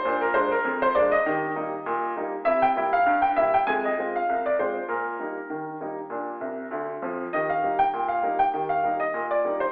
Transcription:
0.00 0.19 C5 medium
0.05 0.30 A#2 medium
0.05 0.23 D4 soft
0.21 0.35 A#4 medium
0.34 0.51 G#3 soft
0.34 0.51 A#3 soft
0.34 0.51 D4 soft
0.34 0.51 C5 medium
0.51 0.75 A#4 medium
0.65 0.90 F2 medium
0.82 0.95 C5 medium
0.95 1.12 G#3 soft
0.95 1.12 A#3 soft
0.95 1.13 D4 medium
0.95 1.12 D5 medium
1.12 2.12 D#5 medium
1.26 1.51 D#3 medium
1.26 1.44 G4 soft
1.56 1.72 G3 soft
1.56 1.72 A#3 soft
1.56 1.73 D#4 medium
1.86 2.11 A#2 medium
2.16 2.33 G3 soft
2.16 2.33 A#3 soft
2.16 2.33 D#4 medium
2.45 2.71 C3 medium
2.45 2.64 E4 medium
2.45 2.62 E5 loud
2.62 2.87 G5 medium
2.76 2.93 G3 soft
2.76 2.93 A#3 soft
2.76 2.93 E4 medium
2.93 3.17 F5 medium
3.06 3.32 G2 medium
3.22 3.36 G5 medium
3.36 3.53 G3 soft
3.36 3.53 A#3 soft
3.36 3.54 E4 soft
3.36 3.53 E5 medium
3.54 3.67 G5 medium
3.67 3.93 F2 medium
3.67 3.85 G#3 soft
3.67 3.84 G#5 medium
3.85 4.13 D#5 medium
3.99 4.15 G#3 soft
3.99 4.15 C4 soft
3.99 4.16 F4 soft
4.16 4.39 F5 medium
4.29 4.54 C2 medium
4.46 4.59 D5 medium
4.59 4.76 G#3 soft
4.59 4.76 C4 soft
4.59 4.76 F4 soft
4.59 4.83 C5 medium
4.88 5.14 A#2 medium
4.88 6.35 A#4 medium
5.19 5.36 G3 soft
5.19 5.36 A#3 soft
5.19 5.37 D#4 soft
5.50 5.75 D#3 medium
5.81 5.97 G3 soft
5.81 5.97 A#3 soft
5.81 5.98 D#4 soft
6.10 6.36 A#2 medium
6.10 6.28 D4 soft
6.41 6.64 C2 medium
6.41 6.64 C3 medium
6.71 6.94 D2 medium
6.71 6.94 D3 medium
7.02 7.25 F2 medium
7.02 7.25 F3 medium
7.33 7.59 D#3 medium
7.33 7.51 G4 soft
7.33 7.49 D#5 medium
7.49 7.78 F5 medium
7.63 7.80 G3 soft
7.63 7.80 A#3 soft
7.63 7.80 D#4 soft
7.79 8.03 G5 medium
7.93 8.19 A#2 medium
8.08 8.38 F5 medium
8.23 8.40 G3 soft
8.23 8.40 A#3 soft
8.23 8.40 D#4 soft
8.39 8.64 G5 medium
8.54 8.79 D#3 medium
8.54 8.72 G4 soft
8.69 8.94 F5 medium
8.83 9.00 G3 soft
8.83 9.01 A#3 soft
8.83 9.01 D#4 soft
9.00 9.24 D#5 medium
9.14 9.40 A#2 medium
9.31 9.55 D5 medium
9.45 9.61 G3 soft
9.45 9.61 A#3 soft
9.45 9.62 D#4 soft
9.60 9.71 C5 medium

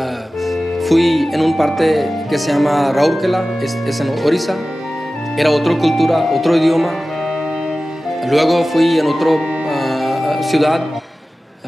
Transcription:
0.00 0.12 F2 medium
0.32 1.25 F2 medium
0.32 1.29 C4 medium
0.32 0.82 F4 medium
0.32 0.93 A4 medium
0.80 1.29 D#4 medium
0.96 1.30 A5 medium
1.28 2.28 G2 medium
1.28 1.78 A#3 medium
1.28 2.28 D4 medium
1.28 1.94 G5 medium
1.77 2.25 A3 medium
1.94 2.26 F5 medium
2.26 3.22 C3 medium
2.26 3.23 G3 medium
2.26 3.22 D#4 medium
2.26 2.59 D#5 medium
2.58 2.89 D5 medium
2.90 3.21 C5 medium
3.21 4.20 A#2 medium
3.21 4.18 A#3 medium
3.21 4.21 F4 medium
3.21 4.17 C#5 medium
4.17 5.15 D#3 medium
4.17 4.66 A#3 medium
4.17 5.15 G4 medium
4.17 4.81 A#4 medium
4.66 5.16 C4 medium
4.82 5.17 A#5 loud
5.15 6.14 A#2 medium
5.15 6.10 D4 medium
5.15 6.14 F4 medium
5.15 5.78 A5 loud
5.79 6.11 G5 medium
6.11 8.04 D#3 medium
6.11 6.78 D#4 medium
6.11 7.06 G4 medium
6.11 6.42 F5 medium
6.43 6.75 D#5 medium
6.75 7.07 D5 medium
7.06 7.99 D#4 medium
7.06 8.01 G4 medium
7.06 7.75 D#5 medium
8.03 8.97 F3 medium
8.03 9.01 C4 medium
8.03 9.01 A4 medium
8.03 8.64 F5 loud
8.69 9.00 A5 loud
9.00 9.95 D#3 medium
9.00 9.96 D#4 medium
9.00 9.95 G4 medium
9.00 9.10 A#5 loud
9.08 9.18 C6 medium
9.16 9.66 A#5 loud
9.66 9.97 A5 loud
9.96 10.95 C3 medium
9.96 10.95 D#4 medium
9.96 10.91 G4 medium
9.96 10.62 G5 loud
10.60 10.92 D#5 medium
10.93 11.00 A#2 medium
10.93 11.00 D4 medium
10.93 11.00 A#4 medium
10.93 11.00 F5 loud

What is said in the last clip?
Fui en un parte que se llama Raurkela, es, es en Orissa. Era otra cultura, otro idioma. Luego fui en otra ciudad